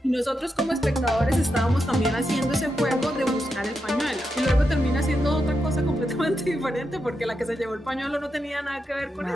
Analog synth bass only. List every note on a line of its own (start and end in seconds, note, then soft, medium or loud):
0.83 1.15 D2 loud
1.20 1.51 D2 medium
1.56 1.88 F2 medium
2.05 2.14 C2 medium
2.42 2.73 C2 medium
2.78 3.10 C2 loud
3.15 3.46 C2 medium
3.51 3.83 A#1 medium
4.00 4.10 F1 medium
4.37 4.46 A#1 loud
4.49 5.91 D2 loud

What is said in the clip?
Y nosotros como espectadores estábamos también haciendo ese juego de buscar el pañuelo. Y luego termina siendo otra cosa completamente diferente, porque la que se llevó el pañuelo no tenía nada que ver con eso.